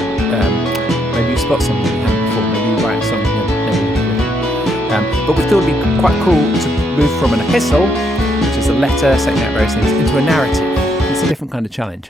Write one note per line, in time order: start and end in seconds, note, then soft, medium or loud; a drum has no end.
0.00 0.14 F#1 loud
0.00 0.16 A3 medium
0.00 0.38 A3 medium
0.00 0.16 C#4 medium
0.00 0.17 C#4 medium
0.00 0.17 F#4 medium
0.00 0.39 F#4 medium
0.00 0.18 G#4 medium
0.00 0.40 G#4 medium
0.00 0.16 A4 medium
0.17 0.38 F#1 medium
0.17 0.42 A3 medium
0.17 0.43 A3 medium
0.17 0.42 C#4 medium
0.17 0.42 F#4 medium
0.17 0.42 G#4 medium
0.17 kick medium
0.17 closed hi-hat medium
0.40 0.81 E1 medium
0.40 0.66 E3 medium
0.40 0.64 G#3 medium
0.40 2.03 B3 medium
0.40 0.65 B3 medium
0.40 0.66 B3 medium
0.40 2.04 E4 medium
0.40 0.65 E4 medium
0.40 0.65 G#4 loud
0.40 0.66 G#4 loud
0.40 kick loud
0.40 closed hi-hat medium
0.44 2.05 G#4 medium
0.65 1.11 G#3 medium
0.65 1.12 B3 medium
0.65 0.90 E4 medium
0.65 1.13 E4 medium
0.65 1.13 G#4 medium
0.65 0.89 C#5 medium
0.65 closed hi-hat medium
0.89 1.08 E1 loud
0.89 1.12 E4 medium
0.89 1.12 B4 medium
0.89 snare loud
0.89 closed hi-hat medium
1.12 1.32 E1 medium
1.12 1.58 G#3 medium
1.12 1.59 B3 medium
1.12 1.60 E4 medium
1.12 1.36 E4 medium
1.12 1.60 G#4 medium
1.12 1.36 C#5 medium
1.12 closed hi-hat medium
1.36 1.56 E1 medium
1.36 1.60 E4 medium
1.36 1.60 B4 medium
1.36 kick medium
1.36 closed hi-hat medium
1.59 1.80 E1 medium
1.59 1.82 G#3 medium
1.59 1.83 B3 medium
1.59 2.05 B3 medium
1.59 1.84 E4 medium
1.59 2.04 G#4 medium
1.59 1.84 G#4 medium
1.59 kick medium
1.59 closed hi-hat medium
1.83 2.03 E1 loud
1.83 2.06 G#3 medium
1.83 2.07 B3 medium
1.83 2.06 E4 medium
1.83 2.08 G#4 medium
1.83 snare loud
1.83 closed hi-hat medium
2.05 2.65 A1 medium
2.05 2.29 A3 medium
2.05 2.30 A3 medium
2.05 3.91 C#4 medium
2.05 2.29 C#4 medium
2.05 3.92 E4 medium
2.05 2.29 E4 medium
2.05 2.30 E4 medium
2.05 2.29 A4 medium
2.05 3.93 A4 medium
2.05 kick loud
2.05 closed hi-hat medium
2.29 2.54 A2 medium
2.29 2.54 E3 medium
2.29 2.52 A3 medium
2.29 2.54 A3 medium
2.29 2.52 C#4 medium
2.29 2.54 E4 medium
2.29 2.53 E4 medium
2.29 2.53 A4 loud
2.29 closed hi-hat medium
2.53 2.99 A3 medium
2.53 2.99 C#4 medium
2.53 2.78 D#4 medium
2.53 3.00 E4 medium
2.53 3.00 A4 medium
2.53 2.77 B4 medium
2.53 closed hi-hat medium
2.77 2.97 A1 medium
2.77 3.01 C#4 medium
2.77 3.01 A4 medium
2.77 snare loud
2.77 closed hi-hat medium
3.00 3.20 A1 medium
3.00 3.46 A3 medium
3.00 3.47 C#4 medium
3.00 3.48 E4 medium
3.00 3.24 E4 medium
3.00 3.47 A4 medium
3.00 3.24 C#5 medium
3.00 closed hi-hat medium
3.25 3.44 A1 medium
3.25 3.49 E4 medium
3.25 3.48 B4 medium
3.25 kick medium
3.25 closed hi-hat medium
3.47 3.68 A1 medium
3.47 3.68 A3 medium
3.47 3.69 C#4 medium
3.47 3.93 C#4 medium
3.47 3.70 E4 medium
3.47 3.93 A4 medium
3.47 3.71 A4 medium
3.47 kick medium
3.47 closed hi-hat medium
3.70 3.91 A1 loud
3.70 3.92 A3 medium
3.70 3.93 C#4 medium
3.70 3.94 E4 medium
3.70 3.94 A4 medium
3.70 snare loud
3.70 closed hi-hat medium
3.94 4.15 A1 medium
3.94 4.18 A3 medium
3.94 4.20 A3 medium
3.94 4.18 C#4 medium
3.94 4.18 E4 medium
3.94 4.18 F#4 medium
3.94 4.19 A4 medium
3.94 kick medium
3.94 closed hi-hat medium
4.18 4.58 B1 loud
4.18 4.42 B2 medium
4.18 4.42 E3 medium
4.18 4.40 F#3 medium
4.18 5.34 B3 medium
4.18 4.41 B3 medium
4.18 4.43 B3 medium
4.18 4.42 E4 medium
4.18 5.35 E4 medium
4.18 4.42 F#4 medium
4.18 5.35 F#4 medium
4.18 4.42 B4 medium
4.18 kick loud
4.18 closed hi-hat medium
4.41 4.87 F#3 medium
4.41 4.89 B3 medium
4.41 4.66 D#4 medium
4.41 4.90 E4 medium
4.41 4.66 B4 medium
4.41 4.90 B4 medium
4.41 closed hi-hat medium
4.65 4.85 B1 medium
4.65 4.89 E4 medium
4.65 4.89 A4 medium
4.65 snare loud
4.65 closed hi-hat loud
4.89 5.09 B1 medium
4.89 5.34 F#3 medium
4.89 5.36 B3 medium
4.89 5.36 E4 medium
4.89 5.12 E4 medium
4.89 5.37 B4 medium
4.89 5.12 C#5 medium
4.89 closed hi-hat medium
5.13 5.32 B1 loud
5.13 5.37 E4 medium
5.13 5.36 B4 medium
5.13 kick medium
5.13 closed hi-hat medium
5.35 5.56 B1 medium
5.35 5.58 F#3 medium
5.35 6.05 B3 medium
5.35 5.58 B3 medium
5.35 5.81 C#4 medium
5.35 6.07 E4 medium
5.35 5.59 E4 medium
5.35 6.08 F#4 medium
5.35 5.81 A4 medium
5.35 5.60 B4 medium
5.35 kick medium
5.35 closed hi-hat medium
5.59 5.79 B1 loud
5.59 5.81 F#3 medium
5.59 5.82 B3 medium
5.59 5.83 E4 medium
5.59 5.83 B4 medium
5.59 snare medium
5.72 high tom medium
5.82 6.03 B1 medium
5.82 6.06 F#3 medium
5.82 6.07 A3 medium
5.82 6.06 B3 medium
5.82 6.06 E4 medium
5.82 6.07 F#4 medium
5.82 6.07 B4 medium
5.82 mid tom medium
5.95 floor tom medium
6.06 6.27 E2 loud
6.06 6.42 E3 medium
6.06 6.42 G#3 loud
6.06 6.30 G#3 medium
6.06 7.68 B3 medium
6.06 6.43 B3 loud
6.06 6.30 E4 medium
6.06 6.42 E4 loud
6.06 7.69 E4 medium
6.06 6.41 G#4 medium
6.06 7.69 G#4 medium
6.06 kick loud
6.06 crash medium
6.30 6.50 E2 loud
6.30 6.54 A3 medium
6.30 6.54 F#4 medium
6.30 kick medium
6.30 hi-hat pedal medium
6.30 open hi-hat medium
6.42 6.66 B3 soft
6.42 6.65 E4 medium
6.42 6.64 G#4 medium
6.54 6.74 E2 medium
6.54 6.99 B3 medium
6.54 6.98 G#4 medium
6.54 snare loud
6.54 hi-hat pedal medium
6.54 open hi-hat medium
6.65 7.24 B3 soft
6.65 7.24 E4 soft
6.65 7.26 G#4 medium
6.77 6.97 E3 medium
6.77 kick medium
6.77 hi-hat pedal medium
6.77 open hi-hat medium
7.01 7.20 E2 loud
7.01 7.24 E4 medium
7.01 7.24 B4 medium
7.01 kick medium
7.01 hi-hat pedal medium
7.01 open hi-hat medium
7.24 7.44 E2 loud
7.24 7.47 G#3 medium
7.24 7.48 B3 medium
7.24 7.49 E4 medium
7.24 7.48 G#4 medium
7.24 7.49 G#4 medium
7.24 kick medium
7.24 hi-hat pedal medium
7.24 open hi-hat medium
7.48 7.67 E2 loud
7.48 7.70 G#3 medium
7.48 7.72 B3 medium
7.48 7.72 E4 medium
7.48 7.71 F#4 medium
7.48 7.72 G#4 medium
7.48 snare loud
7.48 hi-hat pedal medium
7.48 open hi-hat medium
7.70 8.10 C#2 medium
7.70 7.93 G#3 medium
7.70 7.95 G#3 medium
7.70 9.55 C#4 medium
7.70 7.93 C#4 medium
7.70 7.94 F4 medium
7.70 9.56 F4 medium
7.70 7.94 F4 medium
7.70 7.94 G#4 medium
7.70 9.57 G#4 medium
7.70 kick loud
7.70 hi-hat pedal medium
7.70 open hi-hat medium
7.94 8.30 C#3 medium
7.94 8.30 G#3 medium
7.94 8.19 G#3 medium
7.94 8.29 C#4 medium
7.94 8.18 F4 medium
7.94 8.28 F4 medium
7.94 8.27 G#4 loud
7.94 hi-hat pedal medium
7.94 open hi-hat medium
8.18 8.38 C#2 medium
8.18 8.43 A3 medium
8.18 8.42 F#4 medium
8.18 kick medium
8.18 hi-hat pedal medium
8.18 open hi-hat medium
8.28 8.54 C#4 soft
8.28 8.53 F4 medium
8.28 8.52 G#4 medium
8.41 8.61 C#2 loud
8.41 8.87 C#4 medium
8.41 8.86 G#4 medium
8.41 snare loud
8.41 hi-hat pedal medium
8.41 open hi-hat medium
8.53 9.12 C#4 soft
8.53 9.12 F4 medium
8.53 9.12 G#4 medium
8.65 8.84 C#3 loud
8.65 kick medium
8.65 hi-hat pedal medium
8.65 open hi-hat medium
8.89 9.08 C#2 loud
8.89 9.13 F4 medium
8.89 9.12 B4 medium
8.89 kick medium
8.89 hi-hat pedal medium
8.89 open hi-hat medium
9.12 9.32 C#2 loud
9.12 9.34 G#3 medium
9.12 9.34 C#4 medium
9.12 9.36 C#4 medium
9.12 9.35 F4 medium
9.12 9.36 G#4 medium
9.12 9.36 A4 medium
9.12 kick medium
9.12 hi-hat pedal medium
9.12 open hi-hat medium
9.35 9.55 C#2 loud
9.35 9.57 G#3 medium
9.35 9.57 C#4 medium
9.35 9.60 C#4 medium
9.35 9.58 F4 medium
9.35 9.59 G#4 medium
9.35 snare loud
9.35 hi-hat pedal medium
9.35 open hi-hat medium
9.58 9.78 C#2 medium
9.58 9.81 G#3 medium
9.58 9.83 G#3 medium
9.58 9.80 C#4 medium
9.58 9.81 C#4 medium
9.58 9.83 F4 soft
9.58 9.82 F4 medium
9.58 9.83 G#4 medium
9.58 kick medium
9.58 hi-hat pedal medium
9.58 open hi-hat medium
9.81 10.02 F#1 loud
9.81 10.17 F#3 medium
9.81 10.06 A3 medium
9.81 11.31 C#4 medium
9.81 10.18 C#4 medium
9.81 10.18 F#4 medium
9.81 10.06 F#4 medium
9.81 11.31 F#4 medium
9.81 10.16 A4 medium
9.81 11.31 A4 medium
9.81 kick loud
9.81 hi-hat pedal medium
9.81 open hi-hat medium
10.05 10.25 F#1 medium
10.05 10.30 B3 medium
10.05 10.29 G#4 medium
10.05 kick medium
10.05 hi-hat pedal medium
10.05 open hi-hat medium
10.17 10.42 C#4 soft
10.17 10.41 F#4 medium
10.17 10.40 A4 medium
10.29 10.49 F#1 loud
10.29 10.74 C#4 medium
10.29 10.74 A4 medium
10.29 snare loud
10.29 hi-hat pedal medium
10.29 open hi-hat loud
10.41 10.99 C#4 soft
10.41 11.00 F#4 medium
10.41 11.01 A4 medium
10.52 10.72 F#2 medium
10.52 kick medium
10.52 hi-hat pedal medium
10.52 open hi-hat medium
10.76 10.96 F#1 loud
10.76 11.00 F#4 medium
10.76 11.00 C#5 medium
10.76 kick medium
10.76 hi-hat pedal medium
10.76 open hi-hat medium
10.99 11.19 F#1 loud
10.99 11.21 F#3 medium
10.99 11.22 C#4 medium
10.99 11.24 C#4 medium
10.99 11.23 F#4 medium
10.99 11.24 A4 medium
10.99 11.23 A4 medium
10.99 kick loud
10.99 hi-hat pedal medium
10.99 open hi-hat medium
11.23 11.31 F#1 loud
11.23 11.31 F#3 medium
11.23 11.31 C#4 medium
11.23 11.31 F#4 medium
11.23 11.31 G#4 medium
11.23 11.31 A4 medium
11.23 snare loud
11.23 hi-hat pedal medium
11.23 open hi-hat medium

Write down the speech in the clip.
um, maybe you spot something you hadn't before. Maybe you write a song you never, never would have written. Um, but we thought it'd be quite cool to move from an epistle, which is a letter setting out various things, into a narrative. And it's a different kind of challenge.